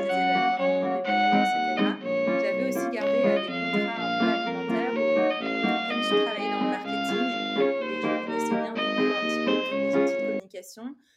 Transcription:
Already playing: fiddle C#5
0.10 tuba F#2, fiddle F#5
0.35 steel-string acoustic guitar A#3 C#4 F#4
0.58 tuba F#2, fiddle C#5
0.82 steel-string acoustic guitar A#3 C#4 F#4
1.05 tuba G#2, fiddle F#5
1.31 steel-string acoustic guitar G#3 C4 D#4
1.54 tuba D#2
1.77 steel-string acoustic guitar G#3 C4 D#4, fiddle D#5
2.01 tuba A#1, fiddle C#5
2.27 steel-string acoustic guitar A#3 C#4 F4
2.50 tuba C2
2.75 steel-string acoustic guitar A#3 C#4 F4
2.99 tuba C#2, fiddle C#5
3.23 steel-string acoustic guitar G#3 C#4 F4
3.36 fiddle D#5
3.47 tuba F2, fiddle F5
3.73 steel-string acoustic guitar G#3 C#4 F4
3.96 tuba A#1, fiddle F5
4.20 steel-string acoustic guitar A#3 C#4 F4
4.45 tuba F2, fiddle A#4
4.68 steel-string acoustic guitar A#3 C#4 F4
4.92 tuba D#2, fiddle C#5
5.16 steel-string acoustic guitar A#3 D#4 F#4
5.30 fiddle D#5
5.39 tuba A1, fiddle F5
5.63 steel-string acoustic guitar A#3 D#4 F#4
5.87 tuba G#1, fiddle D#5
6.10 steel-string acoustic guitar C#4 D#4 G#4
6.36 tuba G#1, fiddle G#4
6.60 steel-string acoustic guitar C4 D#4 G#4
6.84 tuba C#2, fiddle F5
7.09 steel-string acoustic guitar C#4 F4 G#4
7.32 tuba G#1
7.56 steel-string acoustic guitar C#4 F4 G#4
7.60 fiddle C#5
7.79 tuba D#2, fiddle C5
8.03 steel-string acoustic guitar A#3 D#4 G4
8.27 tuba D#2, fiddle A#4
8.51 steel-string acoustic guitar A#3 D#4 G4
8.74 tuba G#1, fiddle D#5
8.97 steel-string acoustic guitar C4 D#4 G#4
9.21 tuba D#2
9.46 steel-string acoustic guitar C4 D#4 G#4, fiddle C5
9.70 tuba C#2, fiddle C#5
9.93 steel-string acoustic guitar C#4 F4 G#4
10.18 tuba G#1

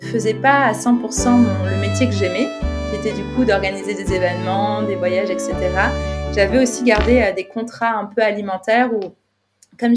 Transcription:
Already playing: upright bass C3, steel-string acoustic guitar E3 G3 C4 E4 A4, upright piano E4 A4 C5
0.21 steel-string acoustic guitar G3 C4 E4 A4
0.45 steel-string acoustic guitar C4 E4 A4
0.69 steel-string acoustic guitar G3 C4 E4 A4
0.92 steel-string acoustic guitar C4 E4 A4
1.16 upright bass G2, steel-string acoustic guitar G3 B3 D4 G4 A4, upright piano G4 A4, fiddle D5
1.20 upright piano B4
1.65 steel-string acoustic guitar B3 D4 G4 A4, fiddle E5
1.89 steel-string acoustic guitar D4 G4 A4
2.13 steel-string acoustic guitar B3 D4 G4 A4, fiddle E5
2.38 steel-string acoustic guitar D4 G4 A4
2.62 upright bass D2, steel-string acoustic guitar G3 B3 D4 G4 A4, fiddle D5
3.10 steel-string acoustic guitar B3 D4 G4 A4, fiddle B4
3.34 upright piano G4 A4 B4
3.58 steel-string acoustic guitar B3 D4 G4 A4
3.82 steel-string acoustic guitar D4 G4 A4
4.06 steel-string acoustic guitar A2 E3 A3 C#4 E4 A4, upright bass A2, upright piano E4 A4, fiddle A4
4.10 upright piano C#5
4.55 steel-string acoustic guitar A3 C#4 E4 A4, fiddle C#5
4.79 steel-string acoustic guitar A3 C#4 E4 A4
5.03 steel-string acoustic guitar A3 C#4 E4 A4, fiddle C#5
5.27 steel-string acoustic guitar A3 C#4 E4 A4
5.51 upright bass D2, steel-string acoustic guitar D3 A3 D4 F#4, upright piano F#4 A4, fiddle D5
5.55 steel-string acoustic guitar A4, upright piano D5
6.02 steel-string acoustic guitar A3 D4 F#4 A4
6.26 steel-string acoustic guitar D4 F#4 A4
6.48 steel-string acoustic guitar A3 D4 F#4 A4, upright piano F#4 A4 E5
6.73 steel-string acoustic guitar D4 F#4 A4
6.97 upright bass D2, steel-string acoustic guitar D3 A3 D4 F#4 A4, upright piano F#4 A4 D5, fiddle D5

